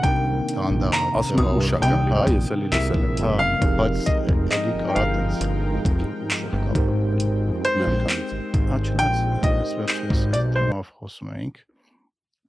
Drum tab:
HH |x-x-x-x-x-x-x-x-|x-x-x-x-x-x-x-x-|x-x-x-x-x-x-x-x-|
CP |----x-------x---|----x-------x---|----x-------x---|
BD |o-----o---o--o--|o-oo------o---o-|------o---o--o--|